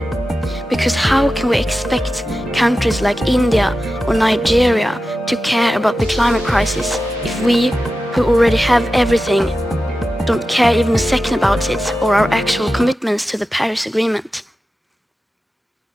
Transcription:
Already playing: D2 G3 A#3 D#4 F4 A#4 F5 G5 D#6
0.00 A4
0.12 D5, kick, cross-stick, high conga, shaker
0.29 D#2 G4 A#4, shaker
0.43 kick, cross-stick, high conga, low conga, shaker
0.74 D#2 G4 A#4 D#5, high conga, low conga, shaker
0.91 high conga, shaker
1.02 F1 D#3 A3 C4 F4 A4 C5 A5, kick, shaker
1.07 F4
1.35 A4 C5, high conga, shaker
1.53 G1 C5, kick, cross-stick, shaker
1.66 C5 D#5, low conga, shaker
1.85 D#5, cross-stick, high conga
1.97 A1 A#4 C5 D5, kick, cross-stick, shaker
2.15 shaker
2.26 G1 D3 G3 A#3 A#4 G5 D6, low conga, shaker
2.31 F4
2.46 A4 C5, high conga
2.59 A#4, cross-stick, high conga, shaker
2.77 C2 G4 A#4, shaker
2.90 kick, cross-stick, high conga, low conga, shaker
3.21 A1 G4 A#4 C5, high conga, low conga, shaker
3.38 high conga, shaker
3.51 A#1 C#3 F3 A#3 F4 A#4 D5 D6, kick, shaker
3.57 D3
3.83 A4 C5, high conga, shaker
4.01 C2 D5, kick, cross-stick, shaker
4.13 D5 F5, low conga, shaker
4.32 A#4, cross-stick, high conga
4.42 D#2 D#3 F3 A#3 A#4 C5 D#5 G5 D#6, kick, cross-stick, shaker
4.48 G3 F4
4.63 shaker
5.07 D5
5.56 C5
5.87 A#4
5.97 F1 D#3 A3 C4 F4 A4 C5 F5 A5 D#6, kick, downlifter, shaker
6.02 F4
6.30 A4 C5, cross-stick, high conga, shaker
6.48 G1 C5, kick, cross-stick, shaker
6.61 C5 D#5, low conga, shaker
6.79 D#5, cross-stick, high conga
6.92 A1 A#4 C5 D5, cross-stick, clap, open hi-hat, shaker
7.10 shaker
7.21 G1 D3 G3 A#3 A#4 G5 D6, low conga, shaker
7.26 F4
7.41 A4 C5, high conga
7.54 A#4, cross-stick, high conga, shaker
7.72 C2 G4 A#4, shaker
7.85 cross-stick, high conga, low conga, shaker
8.16 A1 G4 A#4 C5, kick, clap, high conga, shaker
8.33 high conga, shaker
8.46 A#1 D3 F3 A#3 F4 A#4 D5, kick, shaker
8.78 A4 C5, cross-stick, high conga, shaker
8.96 C2 D5, kick, cross-stick, shaker
9.08 D5 F5, low conga, shaker
9.27 A#4, cross-stick, high conga
9.37 D#2 G3 A#3 D#4 A#4 C5 D5 G5 D#6, kick, cross-stick, clap, open hi-hat, shaker
9.42 F4
9.58 shaker
9.71 D2, low conga, shaker
9.88 A4 C5, high conga
10.02 D5, kick, cross-stick, high conga, shaker
10.19 D#2 G4 A#4, shaker
10.33 cross-stick, high conga, low conga, shaker
10.63 D#2 G4 A#4 D#5, clap, high conga, shaker
10.81 high conga, shaker
10.92 F1 D#3 G3 C4 F4 A4 C5 A5, kick, shaker
10.97 A3 F4
11.25 A4 C5, cross-stick, high conga, shaker
11.43 G1 C5, kick, cross-stick, shaker
11.56 C5 D#5, low conga, shaker
11.74 D#5, cross-stick, high conga
11.87 A1 A#4 C5 D5, cross-stick, clap, open hi-hat, shaker
12.05 shaker
12.16 G1 D3 G3 A#3 A#4 G5 D6, low conga, shaker
12.21 F4
12.36 A4 C5, high conga
12.49 A#4, cross-stick, high conga, shaker
12.67 C2 G4 A#4, shaker
12.80 cross-stick, high conga, low conga, shaker

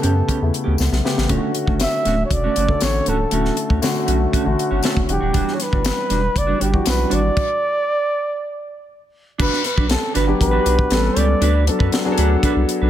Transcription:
Already playing: C#3 A3 B3 G4
0.02 F#2 B3 C#4 G4 A4, closed hi-hat
0.15 muted clean electric guitar stroke
0.28 B3 C#4 G4, kick, closed hi-hat
0.41 E2 C#3 A3 B3 E4, muted clean electric guitar stroke
0.53 muted clean electric guitar stroke, closed hi-hat
0.64 D2 B3 C#4 G4
0.77 C#2, muted clean electric guitar stroke, snare, tambourine
0.90 B1, muted clean electric guitar stroke, snare
1.04 C#3 A3 B3 G4, snare
1.15 A1, muted clean electric guitar stroke, snare
1.28 D1 D3 A3 C#4 F4 F#4, kick, closed hi-hat
1.38 F#4
1.54 muted clean electric guitar stroke, closed hi-hat
1.66 F#1 A3 C#4 F#4, kick
1.80 E5, muted clean electric guitar stroke, snare, closed hi-hat, tambourine
1.93 muted clean electric guitar stroke
2.05 D1 A3 C#4 F#4, snare, closed hi-hat
2.18 muted clean electric guitar stroke
2.25 C#5
2.31 E1 D5, muted clean electric guitar stroke, kick, closed hi-hat
2.44 A3 C#4 F#4
2.56 F#1 A3 C#4 F#4, closed hi-hat
2.69 D3 A3 C#4 A4, muted clean electric guitar stroke, kick
2.81 A1 C#5, muted clean electric guitar stroke, snare, closed hi-hat, tambourine
2.94 muted clean electric guitar stroke
3.06 C#1 A3 C#4 F#4 A4, closed hi-hat
3.20 muted clean electric guitar stroke
3.31 D1 D3 A3 C#4 E4 F#4, closed hi-hat
3.45 snare
3.57 muted clean electric guitar stroke, closed hi-hat
3.69 D2 A3 C#4 F#4, kick
3.82 D3 A3 C#4 F#4, muted clean electric guitar stroke, snare, closed hi-hat, tambourine
3.94 muted clean electric guitar stroke
4.07 B1 A3 C#4 F#4, closed hi-hat
4.20 muted clean electric guitar stroke
4.32 A3 C#4 F#4, kick, closed hi-hat
4.45 A1 D3 A3 C#4 F#4, muted clean electric guitar stroke
4.58 muted clean electric guitar stroke, closed hi-hat
4.71 G1 A3 C#4 F#4
4.83 A3 C#4 A4, snare, closed hi-hat, tambourine
4.96 F#1, muted clean electric guitar stroke, kick
5.08 E1 E3 F#3 D4 G4 F#5, muted clean electric guitar stroke, closed hi-hat
5.15 G3
5.21 D#1 G3 D4 F#4
5.33 E1 G3 D4 F#4, kick, closed hi-hat
5.48 snare
5.54 C#5
5.60 B4, snare, closed hi-hat
5.72 G1 G3 D4 F#4, kick
5.84 muted clean electric guitar stroke, snare, closed hi-hat, tambourine
5.97 muted clean electric guitar stroke
6.09 E1 G3 D4 F#4, snare, closed hi-hat
6.22 muted clean electric guitar stroke
6.35 F#1 D5, muted clean electric guitar stroke, kick, closed hi-hat
6.47 G3 D4 F#4
6.59 G1 G3 D4 F#4 G4, closed hi-hat
6.72 E3 G3 D4 F#4, muted clean electric guitar stroke, kick
6.84 B1 B4, muted clean electric guitar stroke, snare, closed hi-hat, tambourine
6.97 muted clean electric guitar stroke
7.09 G#1 G3 D4 F#4 D5, closed hi-hat
7.22 muted clean electric guitar stroke
7.37 kick, crash
9.38 G1 D4 F#4 B4, kick, crash
9.53 snare
9.64 B4, muted clean electric guitar stroke, snare, closed hi-hat
9.76 B1 D4 F#4 B4, kick
9.89 A4, muted clean electric guitar stroke, snare, closed hi-hat
10.02 muted clean electric guitar stroke
10.14 G1 D4 F#4 B4, snare, closed hi-hat
10.27 F#3 B3 D4 G4, muted clean electric guitar stroke
10.40 A1 B4, muted clean electric guitar stroke, kick, closed hi-hat
10.51 B3 D4 F#4 B4
10.60 G4
10.64 B1 D4 F#4 B4, closed hi-hat
10.78 muted clean electric guitar stroke, kick
10.91 A1 G3 B3 C#4 A4, muted clean electric guitar stroke, snare, closed hi-hat
11.04 muted clean electric guitar stroke
11.16 C#2 C#4 G4 B4 D5, closed hi-hat
11.28 muted clean electric guitar stroke
11.41 D2 D4 F#4 B4, closed hi-hat
11.67 F#3 B3 D4 A4, muted clean electric guitar stroke, closed hi-hat
11.79 F#2 D4 F#4 B4, kick
11.92 muted clean electric guitar stroke, snare, closed hi-hat
12.05 F#3 B3 D4 G#4, muted clean electric guitar stroke
12.12 A4
12.18 D2 D4 F#4 B4, closed hi-hat
12.31 muted clean electric guitar stroke
12.43 D4 F#4 B4, kick, closed hi-hat
12.56 C2, muted clean electric guitar stroke
12.69 muted clean electric guitar stroke, closed hi-hat
12.82 B1 D4 F#4 B4

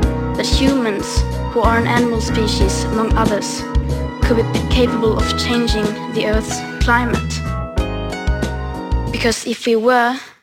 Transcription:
0.01 B1 D#3 F#3 B3 C#4 D#4 A#4 A#5, kick, closed hi-hat, tambourine, muted conga
0.35 closed hi-hat, tambourine, muted conga
0.52 C#2 D#3 B3 C#4 A#4, muted clean electric guitar stroke, kick, tambourine
0.66 muted clean electric guitar stroke, snare, closed hi-hat, tambourine, high conga
0.99 F#3 C#4 D#4 B4, muted fingered electric bass stroke, closed hi-hat, tambourine
1.17 B1, muted clean electric guitar stroke, kick, snare, tambourine
1.31 F#3 C#4 D#4 B4, closed hi-hat, tambourine
1.49 muted clean electric guitar stroke
1.63 F#2 D#3 F#3 B3 C#4 D#4 A#4, kick, closed hi-hat, tambourine, muted conga
1.81 B2, muted clean electric guitar stroke, tambourine
1.96 snare, closed hi-hat, tambourine, high conga
2.13 C#2, muted clean electric guitar stroke, tambourine
2.27 A#1 D#3 F#3 B3 C#4 D#4 A#4, open hi-hat, high conga
2.46 muted clean electric guitar stroke
2.60 B1 D#3 F#3 B3 C#4 D#4 A#4, kick, closed hi-hat, tambourine, muted conga
2.92 closed hi-hat, tambourine, muted conga
3.09 A#1 D3 B3 C#4 A#4, muted clean electric guitar stroke, kick
3.16 D#3
3.24 muted clean electric guitar stroke, snare, closed hi-hat, tambourine, high conga
3.57 F#3 C#4 D#4 B4, muted fingered electric bass stroke, closed hi-hat, tambourine
3.74 C#2, muted clean electric guitar stroke, kick
3.89 F#3 C#4 D#4 B4 B5, closed hi-hat, tambourine, low conga
4.07 muted clean electric guitar stroke
4.21 B1 C#3 F#3 B3 C#4 D#4 G#4 A#4, kick, closed hi-hat, tambourine, muted conga, low conga
4.28 D#3
4.39 B2, muted clean electric guitar stroke, tambourine
4.54 D#2, snare, closed hi-hat, tambourine, high conga
4.71 muted clean electric guitar stroke, kick, tambourine, high conga
4.86 D#3 F#3 B3 C#4 D#4 A#4, snare, open hi-hat, high conga
5.04 B1, muted clean electric guitar stroke, tambourine
5.18 E2 D#3 E3 B3 D#4 G#4 B4 E5 B5, kick, crash
5.36 muted clean electric guitar stroke
5.50 G#5, muted clean electric guitar stroke, closed hi-hat, muted conga
5.68 B3 D#4 G#4 C#5, kick
5.83 B3 D#4 G#4 B4, snare, closed hi-hat, high conga
6.14 E3 B3 D#4 G#4, muted clean electric guitar stroke, closed hi-hat
6.33 muted clean electric guitar stroke, kick
6.48 F#5, muted clean electric guitar stroke, closed hi-hat, low conga
6.65 muted clean electric guitar stroke
6.81 B1, kick, closed hi-hat, muted conga
6.97 B3 D#4 G#4 B4
7.12 D#2 E5, muted clean electric guitar stroke, snare, closed hi-hat, high conga
7.30 muted clean electric guitar stroke
7.44 B1 B3 D#4 G#4 C#5, snare, closed hi-hat, high conga
7.62 muted clean electric guitar stroke
7.76 G#1 F#3 G#3 C4 D#4 F#4 G#4 A#4 C5 D#5 A#5, kick, closed hi-hat, muted conga
7.94 muted clean electric guitar stroke
8.09 F#5, muted clean electric guitar stroke, closed hi-hat, muted conga
8.27 C2 G#3 D#4 F#4 D#5, kick
8.41 G#3 D#4 F#4 C5, snare, closed hi-hat, high conga
8.74 F#3 C4 D#4 A#4, muted clean electric guitar stroke, muted fingered electric bass stroke, closed hi-hat
8.92 A#1, muted clean electric guitar stroke, kick
9.07 G#1, muted clean electric guitar stroke, closed hi-hat, low conga
9.24 muted clean electric guitar stroke

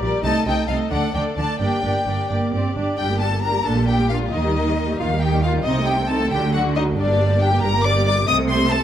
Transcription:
0.01 A#1 A#2 G3 G4 A#4 D5
0.23 C2 C3 A3 D#4 A4 D#5 A5
0.46 C2 C3 A3 D#4 A4 D#5 G5
0.68 C2 C3 A3 D#4 A4 D#5 F5
0.91 D2 D3 A3 D4 A4 D5 F#5
1.14 D2 D3 A3 D4 A4 D5 G5
1.37 D2 D3 A3 D4 A4 D5 A5
1.60 G1 G2 A#3 D4 G4 D5 G5
1.83 G1 G2 A#3 D4 G4 D5
2.06 G1 G2 A#3 D4 G4 D5
2.29 G1 G2 A#3 G4 D5
2.53 G1 G2 C4 G4 D5
2.76 G1 G2 D4 G4 D5
2.97 G1 G2 G3 D4 G4 G5
3.10 A#3 G4
3.19 G3 D4 A4 A5
3.32 A#3 G4
3.42 G3 D4 A#4 A#5
3.55 A#3 G4
3.65 A#1 A#2 A#3 D4 A4 A5
3.77 G3 A#3
3.88 A#3 D4 G4 G5
3.99 G3 A#3
4.09 A#3 D4 F4 F5
4.22 G3 A#3
4.32 D#2 D#3 A#3 D#4 D#5
4.44 G3 G4
4.56 A#3 D#4
4.67 G3 G4
4.77 A#3 D#4
4.89 G3 G4
4.99 D#2 D#3 A#3 D#4 F4 F5
5.10 G3 G4
5.21 A#3 D#4 G4 G5
5.32 G3 G4
5.43 A#3 D#4 F4 F5
5.55 G3 G4
5.65 C2 C3 C4 D#4 D#5
5.77 A3 C4
5.87 C4 D#4 G4 G5
5.99 A3 C4
6.10 C4 D#4 A4 A5
6.22 A3 C4
6.31 D2 D3 F#3 D4 G4 G5
6.44 A3 F#4
6.54 F#3 D4 F#4 F#5
6.65 A3 F#4
6.76 F#3 D4 D#4 D#5
6.87 A3 F#4
6.97 G1 G2 G3 D4 D5
7.09 A#3 G4
7.19 G3 D4
7.30 A#3 G4
7.40 G3 D4 G4 G5
7.51 A#3 G4
7.62 G1 G2 G3 D4 A#4 A#5
7.73 A#3 G4
7.84 G3 D4 D5 D6
7.96 A#3 G4
8.06 G3 D4 D5 D6
8.17 A#3 G4
8.27 C2 C3 A3 C4 D#5 D#6
8.49 C5 C6
8.71 A4 A5

